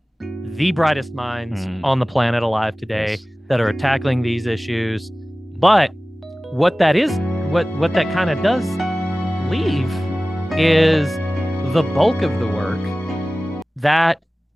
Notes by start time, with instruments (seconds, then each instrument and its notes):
0.20 tine electric piano F#2 A3 C#4 E4 F#4
3.64 tine electric piano F#2 B3 C#4 D#4 F#4
6.23 tine electric piano D#5
6.44 tine electric piano B4
6.66 tine electric piano G#4
6.88 tine electric piano F#4
7.08 cello section F#2, nylon-string guitar F#2 C#3 E3 A3 C#4 F#4, tine electric piano A3 C#4 E4 F#4, string section A4 E5 F#5 C#6
7.50 nylon-string guitar E3 A3 C#4 F#4
7.71 cello section F#2
7.93 nylon-string guitar F#2 C#3 E3 A3 C#4 F#4, tine electric piano A3 C#4 E4 F#4, grand piano E5
8.36 cello section F#2, nylon-string guitar E3 A3 C#4 F#4, tine electric piano A3 C#4 E4 F#4
8.57 nylon-string guitar E3 A3 C#4 F#4
8.79 tine electric piano A3 C#4 E4 F#4, grand piano F#5
9.00 nylon-string guitar E3 A3 C#4 F#4
9.21 nylon-string guitar E3 A3 C#4 F#4
9.43 nylon-string guitar E3 A3 C#4 F#4
9.64 nylon-string guitar F#2 C#3 E3 A3 C#4 F#4, tine electric piano A3 C#4 E4 F#4
10.07 nylon-string guitar E3 A3 C#4 F#4
10.50 cello section F#2, nylon-string guitar F#2 C#3 F#3 B3 D#4 F#4, tine electric piano B3 C#4 D#4 F#4, string section B4 D#5 C#6, grand piano D#5
10.93 nylon-string guitar F#3 B3 D#4 F#4, grand piano C#5
11.15 cello section F#2
11.35 nylon-string guitar F#2 C#3 F#3 B3 D#4 F#4, tine electric piano B3 C#4 D#4 F#4
11.78 cello section F#2, nylon-string guitar F#3 B3 D#4, tine electric piano B3 C#4 D#4 A4
11.82 nylon-string guitar F#4
12.01 nylon-string guitar F#3 B3 D#4 F#4
12.21 tine electric piano B3 C#4 D#4 A4
12.44 nylon-string guitar F#3 B3 D#4 F#4
12.66 nylon-string guitar F#3 B3 D#4 F#4
12.87 nylon-string guitar F#3 B3 D#4 F#4
13.08 nylon-string guitar F#2 C#3 F#3 B3 D#4 F#4, tine electric piano B3 C#4 D#4 F#4
13.50 nylon-string guitar F#3 B3 D#4 F#4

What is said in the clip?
the brightest minds mm. on the planet alive today yes. that are tackling these issues. But what that is, what what that kind of does leave is the bulk of the work that